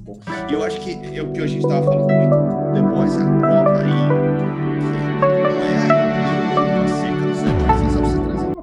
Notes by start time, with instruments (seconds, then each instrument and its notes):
0.27 ambient pad D3 G3 B3 E4 F#4, harp G3 E4
0.32 harp D5 F#5
0.53 synth pluck A4
1.64 synth pluck B4
1.87 synth pluck C#5
2.09 ambient pad G4, harp E5
2.32 synth pluck D5
3.43 synth pluck E5
3.66 synth pluck D5
3.85 ambient pad D3 F#3 A3 D4 F#4, harp D4 F#5
3.91 harp C#6
4.10 synth pluck B4
5.22 synth pluck C#5
5.45 synth pluck D5
5.90 synth pluck E5
6.57 synth pluck D5
7.46 ambient pad E3 G3 B3 D4 F#4, impact
7.69 synth pluck A4